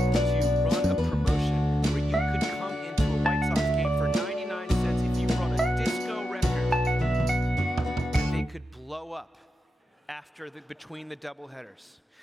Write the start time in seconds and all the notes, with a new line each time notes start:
Already playing: B1 B2 F#3 B3 D4 F#4 B4 C#5
0.12 B3 D4 F#4 B4 D5, snare, closed hi-hat
0.28 tambourine
0.40 B3 D4 F#4 B4, tambourine
0.56 tambourine
0.69 B3 D4 F#4 B4, snare, closed hi-hat, tambourine
0.84 F#2, tambourine
0.98 E2 B3 D4 F#4 B4
1.13 D2
1.26 D2 D3 A3 D4 F#4 D5, kick, ride
1.82 A3 D4 F#4 D5, snare, ride
2.12 D4 F#4 D5 F#5
2.41 A3 D4 F#4 D5, snare, ride
2.69 D4 F#4 D5
2.98 D2 D3 A3 D4 F#4 D5, kick, ride
3.26 A5
3.42 F#5
3.56 A3 D4 F#4 D5 E5, snare, ride
3.85 D5
4.13 A3 D4 F#4 D5, snare, ride
4.69 B1 B2 F#3 B3 D4 F#4 B4, kick, ride, tambourine
5.00 tambourine
5.14 tambourine
5.28 B3 D4 F#4 B4, snare, ride
5.57 F#5, tambourine
5.85 B3 D4 F#4 B4, snare, ride
6.00 tambourine
6.42 B1 B2 F#3 B3 D4 F#4 B4, kick, ride, tambourine
6.71 A5, tambourine
6.85 F#5, tambourine
6.99 B3 D4 F#4 B4 E5, high tom
7.15 tambourine
7.20 high tom
7.27 F#5, tambourine
7.42 tambourine
7.57 B3 D4 F#4 B4, mid tom, tambourine
7.78 floor tom
7.85 B3 D4 F#4 B4
7.97 floor tom, tambourine
8.13 D2 D3 A3 D4 F#4 A4 F#5, kick, floor tom, tambourine, crash